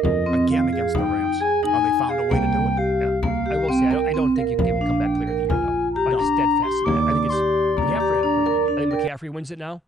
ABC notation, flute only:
X:1
M:5/4
L:1/8
Q:1/4=132
K:Fdor
V:1 name="Flute"
e2 f2 g2 a a2 f | g2 f2 f2 g2 z f | f2 g2 a2 b b2 c' | d'2 c'2 b2 b2 z g |]